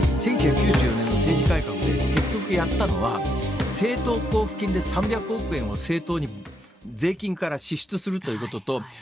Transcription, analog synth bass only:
X:1
M:4/4
L:1/16
Q:1/4=84
K:Cm
V:1 name="Analog synth bass" clef=bass
C,, z C,, C,, C,, z G,,, C,, G,,, z C,, C,, C,, z C,, C,, | C,, z C,, G,,, C,, z C,, C,, C,, z C,, C,, C,, z C,, C,, | C,, z C,, C,, C,, z G,,, C,, G,,, z C,, C,, C,, z C,, C,, |]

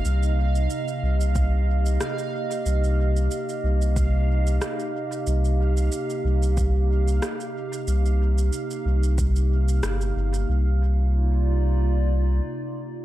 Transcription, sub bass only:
X:1
M:4/4
L:1/8
Q:"Swing 16ths" 1/4=92
K:Cm
V:1 name="Sub bass" clef=bass
C,,2 z C,,3 z2 | C,,2 z C,,3 z2 | C,,2 z C,,3 z2 | C,,2 z C,,3 G,,, G,,, |
C,,6 z2 |]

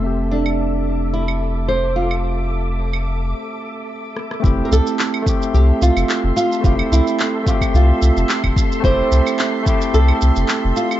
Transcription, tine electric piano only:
X:1
M:4/4
L:1/8
Q:"Swing 16ths" 1/4=109
K:F
V:1 name="Tine electric piano"
[A,CGe]8- | [A,CGe]4 z4 | [A,CEG]3 [A,CGe]4- [A,CGe] | [A,CEG]3 [A,CGe]4- [A,CGe] |
[A,CEG]3 [A,CEG]4- [A,CEG] |]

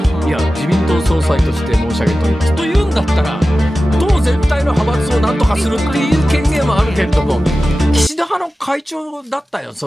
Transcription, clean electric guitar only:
X:1
M:4/4
L:1/16
Q:1/4=89
K:Dm
V:1 name="Clean electric guitar" clef=bass
_E, z _E E, E, B, z E, E, B, E z E, E, B, E, | D, z D D, D, A, z D, D, A, D z D, D, A, D, | D, z D D, D, A, z D, D, A, D z D, D, A, D, |]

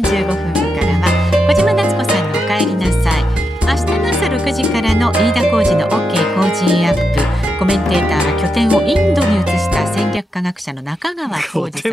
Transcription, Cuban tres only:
X:1
M:4/4
L:1/8
Q:1/4=118
K:Eb
V:1 name="Cuban tres"
z3 A e c2 A | E A2 z2 A2 G- | G z2 A e c2 A | E A2 z2 A2 G- |
G z2 A e c2 A |]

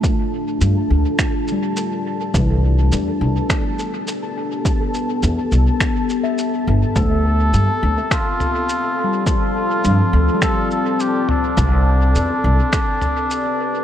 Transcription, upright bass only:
X:1
M:4/4
L:1/8
Q:"Swing 16ths" 1/4=104
K:Ddor
V:1 name="Upright bass" clef=bass
z2 G,, D,, z4 | C,,2 E,, C,, z4 | z2 E,, C,, z3 G,,, | D,,2 G,, D,, z4 |
z2 G,, D,, z4 | C,,2 E,, C,, z4 |]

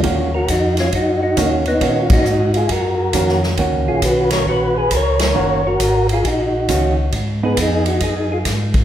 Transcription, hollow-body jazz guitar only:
X:1
M:4/4
L:1/8
Q:"Swing" 1/4=135
K:Ebm
V:1 name="Hollow-body jazz guitar"
[E,B,DG] z4 z [E,B,DG] z | [E,B,DG] z4 z [E,B,DG] z | [E,B,DG]4- [E,B,DG] z3 | [E,B,DG] z4 z [E,B,DG] z |
z [CE]3 z4 |]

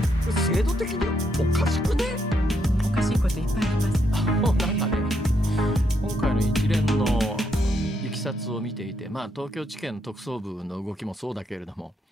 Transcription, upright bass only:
X:1
M:4/4
L:1/16
Q:"Swing 16ths" 1/4=92
K:Ablyd
V:1 name="Upright bass" clef=bass
E,,3 D,,3 E,,2 E,,3 D,, z2 E,,2 | A,,,3 G,,,3 A,,,2 A,,,3 G,,, z2 E,,2 | A,,,3 G,,,3 A,,,2 A,,,3 G,,, z2 E,,2 | z16 |]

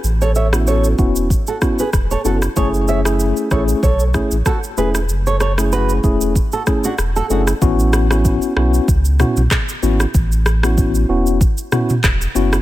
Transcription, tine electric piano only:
X:1
M:4/4
L:1/16
Q:"Swing 16ths" 1/4=95
K:A
V:1 name="Tine electric piano"
z3 [B,CEF]3 [B,CEF]2 z2 [B,CEF] z3 [B,CEF] z | [A,CEG]3 [A,CEG]3 [A,CEG]2 z2 [A,CEG] z3 [A,CEG] z | z3 [A,CEG]3 [A,CEG]2 z2 [A,CEG] z3 [A,CEG] z | [B,CEF]3 [B,CEF]3 [B,CEF]2 z2 [B,CEF] z3 [B,CEF] z |
z3 [B,CEF]3 [B,CEF]2 z2 [B,CEF] z3 [B,CEF] z |]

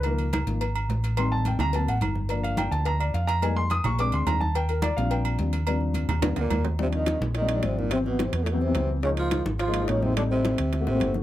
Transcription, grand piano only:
X:1
M:4/4
L:1/16
Q:1/4=213
K:Eb
V:1 name="Grand piano"
B6 z8 z2 | c'2 =a2 g2 b2 a2 ^f2 z4 | z2 f2 g2 =a2 b2 d2 f2 b2 | a2 c'2 e'2 _d'2 =d'2 c'2 b2 =a2 |
g2 B2 d2 f2 g8 | z16 | [F,G,CD]6 z3 [F,G,CD] z [F,G,CD] [F,G,CD]3 z | [=E,_G,=B,C]6 z3 [E,G,B,C] z [E,G,B,C] [E,G,B,C]3 z |
[F,A,B,E]6 z3 [F,A,B,E] z [F,A,B,E] [F,A,B,E]3 z | [G,=A,CE]6 z3 [A,B,C^F] z [A,B,CF] [A,B,CF]3 z |]
V:2 name="Grand piano"
[E,F,B,]2 z4 [E,F,B,]2 z8 | [E,G,C]8 [^F,B,C]2 z6 | [F,B,D]16 | [G,A,B,E]2 z6 [A,CD]6 z2 |
z6 [F,G,CD]6 [F,G,CD]2 z2 | [F,G,CD]6 z2 [F,G,CD]2 z6 | z16 | z16 |
z16 | z16 |]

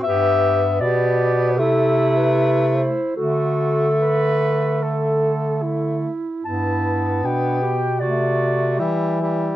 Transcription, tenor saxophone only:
X:1
M:4/4
L:1/8
Q:1/4=75
K:G
V:1 name="Tenor saxophone"
B,2 B,2 A,4 | A,6- A, z | B,4 A,2 G, G, |]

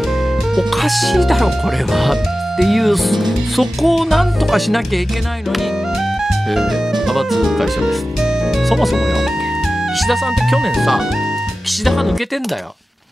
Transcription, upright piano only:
X:1
M:3/4
L:1/8
Q:"Swing" 1/4=162
K:Fm
V:1 name="Upright piano"
[F,B,EAc]2 z3 [C,G,FBd]- | [C,G,FBd]2 z2 [F,B,EAc] z | z4 [F,B,EAc]2 | [K:Bbphr] z4 z [F,B,EA=c]- |
[F,B,EA=c]2 z3 [=G,=CFB=d]- | [=G,=CFB=d]2 z3 [F,B,EA=c]- | [F,B,EA=c]2 z2 [E,A,=D=GB] z | [E,A,DGc]3 [F,B,EAd]3 |
[E,A,DGc]4- [E,A,DGc] z | z4 [E,A,DGc]2- | [E,A,DGc] z3 [F,B,EAd]2 |]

